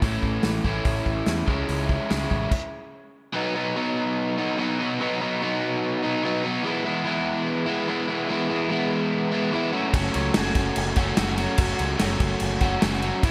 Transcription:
0.02 A1 A2 E3 A3 C#4 E4, kick, open hi-hat
0.23 A1, kick
0.43 A1, snare, open hi-hat
0.64 A1 A2 E3 A3 C#4 E4, kick
0.85 A1, kick, open hi-hat
1.06 A1, kick
1.26 E2, snare, open hi-hat
1.47 C#2 C#3 G#3 C#4 E4, kick
1.69 C#2, open hi-hat
1.89 kick
2.09 C#2 C#3 G#3 C#4 E4, snare, open hi-hat
2.31 A1, kick
2.51 kick, crash
3.33 B2 F#3 B3 D#4
3.55 F#3 B3 D#4
3.75 B2 F#3 B3 D#4
4.38 F#3 B3 D#4
4.57 B2 F#3 B3 D#4
4.79 F#3 B3 D#4
5.00 B2 F#3 B3 D#4
5.21 F#3 B3 D#4
5.42 B2 F#3 B3 D#4
6.03 F#3 B3 D#4
6.23 B2 F#3 B3 D#4
6.44 F#3 B3 D#4
6.64 E3 G#3 B3 E4
6.84 G#3 B3 E4
7.04 E3 G#3 B3 E4
7.66 G#3 B3 E4
7.88 E3 G#3 B3 E4
8.08 G#3 B3 E4
8.29 E3 G#3 B3 E4
8.49 G#3 B3 E4
8.69 E3 G#3 B3 E4
9.31 G#3 B3 E4
9.52 E3 G#3 B3 E4
9.73 F#3 A3 C#4 F#4
9.93 F#1 F#3 A3 C#4 F#4, kick, crash
10.13 C#2 A3 C#4 F#4, crash
10.34 F#1 F#3 A3 C#4 F#4, snare, crash
10.55 F#1, kick, crash
10.76 F#1, crash
10.96 F#1 A3 C#4 F#4, kick, crash
11.17 F#1 F#3 A3 C#4 F#4, snare, crash
11.38 A3 C#4 F#4, crash
11.58 F#1 F#3 A3 C#4 F#4, kick, crash
11.79 C#2 A3 C#4 F#4, crash
11.98 F#1 F#3 A3 C#4 F#4, snare, crash
12.20 F#1, kick, crash
12.40 F#1, crash
12.60 F#1 A3 C#4 F#4, kick, crash
12.81 F#1 F#3 A3 C#4 F#4, snare, crash
12.93 snare
13.02 A3 C#4 F#4, crash
13.23 A1 A2 E3 A3 C#4 E4, kick, crash

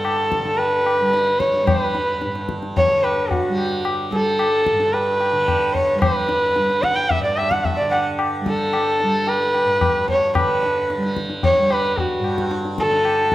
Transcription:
Already playing: G2 D3 G3 A4
0.05 tabla na
0.32 tabla ke
0.39 D3
0.45 tabla te
0.58 B4, tabla tin
0.86 tabla na
1.01 G3
1.13 tabla te
1.27 tabla te
1.40 C#5, tabla ke
1.54 tabla te
1.63 G3
1.67 B4, tabla na, tabla ge
1.95 tabla te
2.21 G2, tabla te
2.35 tabla te
2.49 tabla ke
2.63 tabla te
2.77 C#5, tabla tin, tabla ge
2.86 D3
3.04 B4, tabla na
3.31 F#4, tabla tin, tabla ge
3.49 G3
3.58 tabla na
3.85 tabla na
4.11 G3 A4, tabla ke
4.39 tabla na
4.66 tabla ke
4.72 G2
4.80 tabla te
4.93 B4, tabla tin
5.20 tabla na
5.32 D3
5.48 tabla na, tabla ge
5.74 C#5, tabla ge
5.95 G3
6.01 B4, tabla na, tabla ge
6.29 tabla te
6.56 G3, tabla te
6.70 tabla te
6.83 F#5, tabla ke
6.96 G5, tabla te
7.10 E5, tabla tin, tabla ge
7.19 G2
7.23 D5
7.37 E5, tabla na
7.51 F#5, tabla ke
7.65 E5, tabla tin, tabla ge
7.75 D5 E5
7.81 D3
7.91 F#5, tabla na
8.19 tabla na
8.41 G3
8.46 A4, tabla ke
8.73 tabla na
9.00 G3, tabla te
9.27 B4, tabla tin
9.54 tabla na
9.65 G2
9.81 tabla na, tabla ge
10.08 C#5, tabla ge
10.35 D3 B4, tabla na, tabla ge
10.63 tabla te
10.90 tabla te
10.97 G3
11.03 tabla te
11.17 tabla ke
11.30 tabla te
11.43 C#5, tabla tin, tabla ge
11.59 G3
11.70 B4, tabla na
11.97 F#4, tabla tin, tabla ge
12.20 G2
12.24 tabla na
12.38 tabla ke
12.51 tabla te
12.65 tabla te
12.78 D3 A4, tabla ke
12.92 tabla te
13.05 tabla na
13.32 tabla ke

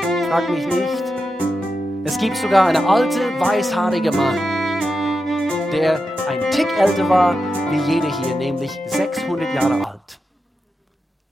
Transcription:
Already playing: B3 G4 B4
0.02 F3 F4, shaker
0.25 E4
0.48 D4
0.70 C4, shaker
0.93 B3
1.17 B4, shaker
1.40 G2, shaker
1.62 G4, shaker
2.08 B3, shaker
2.31 C4 B4
2.65 shaker
2.75 F3 D4 F4, shaker
3.21 C4
3.44 B3 C4, shaker
3.69 A3
3.90 B4, shaker
4.12 G2 F4, shaker
4.36 E4 G4, shaker
4.81 B3 D4, shaker
5.05 B4
5.26 D4
5.39 shaker
5.49 F3 F4, shaker
5.61 shaker
5.73 D5
5.84 E5
5.95 F5, shaker
6.07 E5
6.18 C4 D5, shaker
6.30 C5
6.40 C4 D5, shaker
6.52 D4 E5, shaker
6.63 E4 D5
6.75 C5
6.86 G2 D4 B4, shaker
6.97 A4
7.09 C4 G4
7.20 A4
7.32 B3 B4
7.43 A4
7.54 B3 D4 G4, shaker
7.67 F4
7.78 E4, shaker
7.89 D4, shaker
8.00 E4, shaker
8.11 F4, shaker
8.22 F3, shaker
8.57 shaker
8.68 C5
8.92 C4 D4, shaker
9.16 C4
9.37 C4 B4
9.60 G2 D4, shaker
9.72 shaker

